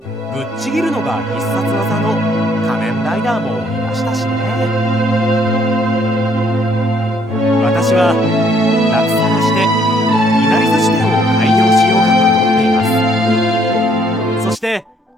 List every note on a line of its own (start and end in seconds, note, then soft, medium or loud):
0.04 3.66 A2 soft
0.04 3.64 A2 soft
0.04 3.63 C#4 soft
0.04 3.63 B4 soft
0.04 3.64 E5 soft
0.28 2.09 B3 soft
0.52 1.65 E4 soft
0.74 2.55 C#5 soft
0.98 1.43 B4 soft
1.20 3.00 E5 soft
1.44 2.78 B4 soft
1.66 2.33 E4 soft
1.89 3.72 E3 soft
2.11 3.71 B3 soft
2.34 3.45 E4 soft
2.56 3.72 C#5 soft
2.79 3.22 B4 soft
3.01 3.71 E5 soft
3.23 3.71 B4 soft
3.46 3.71 E4 soft
3.66 5.44 A2 soft
3.66 7.07 A2 soft
3.66 7.06 C4 soft
3.66 7.10 C5 soft
3.66 7.11 F5 soft
3.90 5.66 C4 soft
4.12 4.55 F4 soft
4.34 4.99 C5 soft
4.56 5.21 F4 soft
4.77 6.58 F5 soft
5.00 6.13 C5 soft
5.22 5.89 F4 soft
5.45 7.29 A2 soft
5.67 7.34 C4 soft
5.90 6.35 F4 soft
6.14 6.82 C5 soft
6.37 7.05 F4 soft
6.59 7.34 F5 soft
6.83 7.34 C5 soft
7.06 7.34 F4 soft
7.30 10.97 A2 soft
7.30 10.96 A2 soft
7.30 7.74 A3 soft
7.30 7.74 C#4 soft
7.30 7.75 C#4 soft
7.30 7.75 A4 soft
7.30 8.20 C#5 medium
7.53 7.98 B3 soft
7.76 8.22 A3 soft
7.76 8.24 B3 soft
7.76 9.61 E4 soft
7.76 8.24 E4 soft
7.76 8.25 B4 soft
7.99 8.45 B3 soft
8.22 9.16 E3 soft
8.22 8.70 A3 soft
8.22 8.71 C#4 soft
8.22 8.72 C#4 soft
8.22 8.72 A4 soft
8.22 9.18 E5 medium
8.46 8.92 B3 soft
8.69 9.17 A3 soft
8.69 9.18 B3 soft
8.69 9.11 C#4 soft
8.69 9.19 E4 soft
8.69 9.19 B4 soft
8.93 9.38 B3 soft
9.17 10.07 E3 soft
9.17 9.61 A3 soft
9.17 9.61 C#4 soft
9.17 9.62 C#4 soft
9.17 9.62 A4 soft
9.17 10.10 B5 medium
9.39 9.84 B3 soft
9.63 10.10 A3 soft
9.63 10.10 B3 soft
9.63 11.03 E4 soft
9.63 10.11 E4 soft
9.67 10.11 B4 soft
9.86 10.30 B3 soft
10.08 11.03 E3 soft
10.08 10.54 A3 soft
10.08 10.56 C#4 soft
10.08 10.55 A4 soft
10.08 11.01 A5 medium
10.31 10.74 B3 soft
10.54 11.00 A3 soft
10.54 11.01 B3 soft
10.54 10.93 C#4 soft
10.54 11.01 E4 soft
10.54 11.01 B4 soft
10.76 11.03 B3 soft
10.99 12.78 A2 soft
10.99 14.56 A2 soft
10.99 11.43 F3 soft
10.99 11.43 C4 soft
10.99 11.43 A4 soft
10.99 12.83 G5 medium
11.22 11.65 C4 soft
11.44 11.92 A3 soft
11.44 13.24 F4 soft
11.44 11.92 F4 soft
11.44 11.92 C5 soft
11.66 12.12 C4 soft
11.90 12.37 F3 soft
11.90 13.02 A3 soft
11.90 12.37 C4 soft
11.90 12.37 A4 soft
12.13 12.56 C4 soft
12.36 12.82 A3 soft
12.36 12.75 D4 soft
12.36 12.82 F4 soft
12.36 12.82 C5 soft
12.57 13.46 C4 soft
12.79 14.56 A2 soft
12.79 13.24 F3 soft
12.79 13.24 C4 soft
12.79 13.24 A4 soft
12.79 14.15 F5 medium
13.03 13.69 A3 soft
13.25 13.72 A3 soft
13.25 14.56 F4 soft
13.25 13.72 F4 soft
13.25 13.72 C5 soft
13.47 13.92 C4 soft
13.70 14.17 F3 soft
13.70 14.56 A3 soft
13.70 14.17 C4 soft
13.70 14.17 A4 soft
13.93 14.35 C4 soft
14.14 14.56 A3 soft
14.14 14.54 D4 soft
14.14 14.56 C5 soft
14.19 14.56 F4 soft
14.36 14.56 C4 soft